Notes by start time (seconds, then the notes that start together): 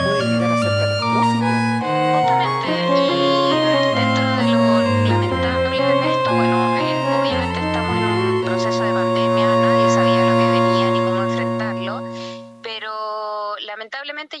Already playing: G#6
0.00 C3 C#5
0.19 A#2 D5 F6
0.42 D6
0.62 G#2 F6
1.02 A#2 A#4 D6
1.23 A#5
1.42 B4 G#5
1.83 D#3 C5 F#5
2.24 C3 A#4
2.45 G#4 C#6
2.66 F3 D#4 C5 C6
2.88 C#4
3.09 C#3 F4 C#5
3.51 C3 D#4 D#5
3.74 C#4
3.95 A2 C4 F5
4.40 A#2 A#3 C#5 A#5
4.85 G#2 C5
5.08 F4 A#4
5.31 F2 C4 C5 C6
5.79 C3 C#4
6.04 D#4
6.28 A#2 F4 G#5
6.78 C3 D#4 A#5
7.06 C#4
7.31 F2 C4 A4 C6
7.41 A#5
7.50 C6
7.60 D#4
7.88 A2 F4
8.16 F#4
8.45 A#2 F4 C#5 A#5